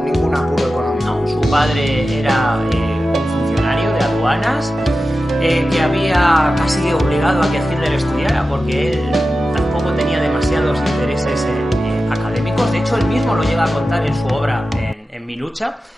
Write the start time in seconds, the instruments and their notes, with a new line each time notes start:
Already playing: analog synth pad E3 B3 F#4 G#4, grand piano F#3 G#3 E4 E5
0.14 fingered electric bass E2, kick, closed hi-hat
0.35 closed hi-hat
0.58 snare, closed hi-hat
1.00 fingered electric bass G#1, closed hi-hat
1.42 fingered electric bass A1, grand piano E3 A3 C#4, analog synth pad A3 C#4 E4, kick, crash, impact
1.87 ride
2.07 fingered electric bass A1, snare, ride
2.28 grand piano C#4 C#5, snare, ride
2.72 fingered electric bass E2, kick, ride
3.14 grand piano C#4 C#5, ride
3.57 fingered electric bass A1, grand piano E4 E5, kick, ride
4.00 snare, ride
4.43 ride
4.78 grand piano E5
4.86 fingered electric bass C2, analog synth pad C3 G3 D4 E4, grand piano E3 C4 D4 D5, kick, ride
5.29 grand piano C4 C5, ride
5.50 fingered electric bass C2, snare, ride
5.72 snare, ride
6.14 fingered electric bass C2, kick, ride
6.36 ride
6.57 kick, ride
7.00 fingered electric bass C2, grand piano E3 C4 D4, kick, ride
7.43 snare, ride
7.86 fingered electric bass C2, ride
8.29 fingered electric bass D2, analog synth pad D3 A3 B3 F#4, kick, ride
8.72 ride
8.93 fingered electric bass D2, ride
9.13 grand piano D4 D5, snare, ride
9.57 fingered electric bass D2, grand piano F#3 B3 E4, kick, ride
9.79 ride
9.98 grand piano D4 D5, ride
10.43 fingered electric bass D2, kick, ride
10.86 snare, ride
11.26 grand piano C#4 C#5, ride
11.71 fingered electric bass A1, analog synth pad E3 A3 C#4, grand piano A3 C#4 E4, kick, ride
12.15 ride
12.36 fingered electric bass A1, ride
12.58 snare, ride
13.00 fingered electric bass A1, grand piano A3 C#4 E4, kick, ride
13.23 ride
13.43 kick, snare
13.65 snare
13.87 fingered electric bass A1
14.08 high tom
14.29 mid tom
14.72 fingered electric bass G#1, floor tom